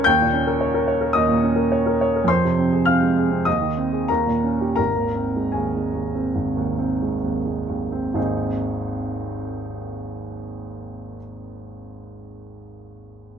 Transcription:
0.00 0.10 C#2 medium
0.00 0.10 A#4 medium
0.00 0.10 C#5 medium
0.00 0.10 G#5 medium
0.00 0.10 A#5 medium
0.00 0.10 A#6 medium
0.04 1.11 D#2 medium
0.04 1.10 G5 medium
0.04 1.13 G6 medium
0.21 0.42 A#2 soft
0.33 0.55 C#4 soft
0.47 0.69 A#4 medium
0.61 0.83 C#5 medium
0.74 0.96 A#4 medium
0.88 1.10 C#5 medium
1.01 1.23 A#4 soft
1.13 2.24 D#2 soft
1.13 1.94 D#5 medium
1.13 1.97 D#6 medium
1.29 1.51 A#2 soft
1.43 1.65 C#4 soft
1.56 1.78 A#4 soft
1.72 1.93 C#5 medium
1.86 2.08 A#4 soft
2.01 2.23 C#5 medium
2.16 2.29 A#4 soft
2.24 3.41 F2 medium
2.24 2.86 C6 medium
2.29 2.83 C5 medium
2.44 2.66 C3 soft
2.59 2.81 C4 soft
2.72 2.95 G#4 soft
2.85 3.10 C4 soft
2.85 3.42 F5 medium
2.85 3.46 F6 medium
3.02 3.25 G#3 soft
3.17 3.40 G#4 soft
3.31 3.46 C4 soft
3.45 4.07 D#2 soft
3.45 4.04 D#5 soft
3.45 4.08 D#6 medium
3.61 3.86 D#3 soft
3.77 4.02 C4 soft
3.92 4.08 G#4 soft
4.08 4.77 D#2 soft
4.08 4.74 A#4 soft
4.08 4.74 A#5 medium
4.26 4.53 A#2 soft
4.44 4.71 C#4 soft
4.61 4.78 G4 soft
4.76 6.32 G#1 soft
4.76 5.51 A#4 soft
4.76 5.54 A#5 medium
4.96 5.27 D#2 soft
5.15 5.47 C4 soft
5.36 5.67 G#3 soft
5.52 5.86 D#2 soft
5.52 7.18 G#4 soft
5.52 7.21 G#5 soft
5.75 6.07 G#3 soft
5.93 6.27 D#2 soft
6.15 6.48 C4 soft
6.35 8.11 G#1 soft
6.57 6.91 D#2 soft
6.78 7.14 C4 soft
7.02 7.37 G#3 soft
7.24 7.60 D#2 soft
7.45 7.83 G#3 soft
7.68 8.06 D#2 soft
7.92 8.14 C4 soft
8.14 11.16 G#1 soft
8.14 11.17 D#2 soft
8.14 11.17 G#3 soft
8.14 11.18 C4 soft
8.14 11.18 D#4 soft
8.14 11.18 G#4 soft

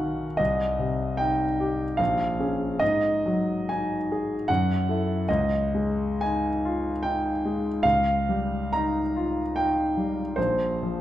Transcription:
0.00 0.36 B1 soft
0.00 0.42 D#3 soft
0.00 0.41 D#4 soft
0.00 0.42 F#4 soft
0.00 0.42 F5 soft
0.00 0.42 F#5 medium
0.00 0.42 G#5 medium
0.37 1.96 C2 soft
0.37 1.18 D#5 medium
0.79 1.43 C3 soft
1.17 1.84 D#4 soft
1.17 1.99 G5 medium
1.60 2.00 G4 soft
1.97 2.78 A#1 soft
1.97 2.80 F5 medium
2.39 2.77 C#4 soft
2.39 2.77 G#4 soft
2.79 4.45 G#2 soft
2.79 3.69 D#5 medium
3.26 3.95 F#3 soft
3.69 4.34 D#4 soft
3.69 4.48 G#5 medium
4.12 4.50 G#4 soft
4.48 5.26 F#2 soft
4.48 5.27 F#5 medium
4.89 5.25 E4 soft
4.89 5.25 A4 soft
5.29 7.81 C#2 soft
5.29 6.21 D#5 medium
5.75 6.48 G#3 soft
6.21 6.90 D#4 soft
6.21 7.05 G#5 medium
6.65 7.29 F4 soft
7.03 7.68 D#4 soft
7.03 7.83 G5 medium
7.45 7.85 G#3 soft
7.83 10.33 C#2 soft
7.83 8.73 F5 medium
8.29 9.00 G3 soft
8.73 9.41 D#4 soft
8.73 9.56 A#5 medium
9.17 9.81 F4 soft
9.56 10.21 D#4 soft
9.56 10.37 G5 medium
9.97 10.38 G3 soft
10.36 11.00 A#1 soft
10.36 11.00 C5 medium
10.83 11.00 F3 soft

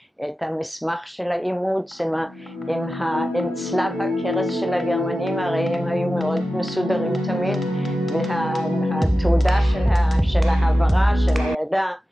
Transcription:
1.52 11.55 C#3 medium
1.52 closed hi-hat medium
1.61 11.55 F#3 medium
1.61 5.69 B3 medium
1.75 6.03 E4 medium
1.91 closed hi-hat medium
1.99 closed hi-hat soft
2.46 closed hi-hat soft
2.62 closed hi-hat medium
2.74 6.35 A4 medium
2.93 closed hi-hat soft
3.40 closed hi-hat medium
3.79 closed hi-hat medium
3.87 closed hi-hat medium
4.33 closed hi-hat soft
4.49 closed hi-hat medium
4.80 closed hi-hat medium
5.27 closed hi-hat medium
5.55 9.02 A3 medium
5.66 closed hi-hat medium
5.74 closed hi-hat medium
5.91 9.02 F#4 medium
6.19 10.84 B4 medium
6.19 closed hi-hat soft
6.37 closed hi-hat soft
6.68 closed hi-hat medium
7.15 closed hi-hat medium
7.54 closed hi-hat soft
7.62 closed hi-hat soft
7.85 closed hi-hat soft
8.08 closed hi-hat soft
8.24 closed hi-hat soft
8.55 closed hi-hat medium
9.02 9.71 B1 loud
9.02 kick loud
9.02 closed hi-hat soft
9.27 11.55 B3 medium
9.41 closed hi-hat soft
9.48 finger snap loud
9.48 closed hi-hat soft
9.73 9.95 B1 medium
9.73 11.55 G#4 medium
9.88 11.55 E4 medium
9.88 kick medium
9.96 11.36 B1 loud
9.96 closed hi-hat soft
10.11 closed hi-hat soft
10.19 kick medium
10.42 finger snap medium
10.42 closed hi-hat medium
10.89 kick loud
10.89 closed hi-hat soft
11.28 closed hi-hat soft
11.36 finger snap medium
11.36 closed hi-hat soft

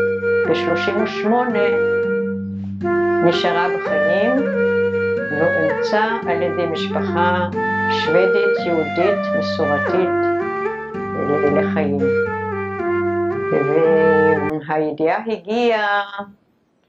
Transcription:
0.00 0.36 G2 loud
0.00 0.19 A#4 loud
0.21 0.47 A#4 loud
0.45 0.91 G1 loud
0.45 1.01 F4 loud
0.97 1.44 D2 medium
0.97 1.27 G4 medium
1.26 1.50 A4 medium
1.50 1.96 G1 medium
1.50 2.25 A#4 medium
2.03 2.72 G2 medium
2.81 3.27 G1 medium
2.81 3.35 F4 loud
3.33 3.80 D2 medium
3.33 3.88 G4 medium
3.86 4.32 G1 medium
3.86 4.39 D5 loud
4.38 5.07 G2 loud
4.38 4.47 A#4 medium
4.46 4.55 C#5 medium
4.54 4.91 A#4 loud
4.91 5.19 A#4 medium
5.17 5.63 G1 medium
5.17 5.71 C#5 loud
5.70 6.16 D2 medium
5.70 5.79 A4 medium
5.78 5.88 A#4 medium
5.86 6.12 A4 medium
6.10 6.22 G4 medium
6.22 6.68 G1 medium
6.22 6.92 G4 medium
6.75 7.44 G2 medium
6.90 7.00 A4 medium
6.99 7.10 G4 medium
7.08 7.19 F4 medium
7.17 7.27 G4 medium
7.52 7.99 G1 loud
7.52 8.08 A4 loud
8.05 8.51 D2 medium
8.05 8.58 A#4 loud
8.56 9.04 G1 medium
8.56 9.10 F5 medium
9.08 9.80 G2 medium
9.08 9.58 D5 loud
9.59 9.89 D5 loud
9.87 10.35 G1 medium
9.87 9.98 F4 medium
9.96 10.02 E4 medium
10.01 10.42 F4 medium
10.40 10.88 D2 medium
10.40 10.67 G4 medium
10.66 10.92 A4 medium
10.93 11.40 G1 medium
10.93 11.69 G4 medium
11.47 12.16 G2 medium
12.00 12.28 A#4 loud
12.26 12.72 G2 medium
12.26 12.54 A4 medium
12.52 12.81 G4 medium
12.79 13.33 G2 medium
12.79 13.04 F4 medium
13.04 13.33 F4 medium
13.31 13.78 D2 medium
13.31 13.86 G4 medium
13.84 14.50 G2 medium
13.84 14.38 A4 medium
14.37 14.50 G4 medium

